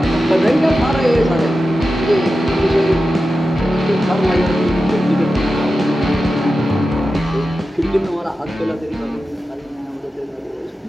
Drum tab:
CC |x---------------|----------------|----------------|----------------|
HH |----o---o---o---|o---o---o---o---|o---o---o---o---|o---o-----------|
SD |----o-------o---|----o-------o---|----o-------o---|----o---oo------|
T1 |----------------|----------------|----------------|-----------o----|
T2 |----------------|----------------|----------------|------------o---|
FT |----------------|----------------|----------------|--------------oo|
BD |o-----ooo-o-----|o-----ooo-o-----|o-----ooo-o-----|o-----ooo-------|

CC |x---------------|----------------|
HH |----o---o---o---|o---o-----------|
SD |o---o---o---o---|o---o---oo-oo-oo|
T1 |----------------|----------------|
T2 |----------------|----------------|
FT |----------------|----------------|
BD |o-----o---------|o-----o---------|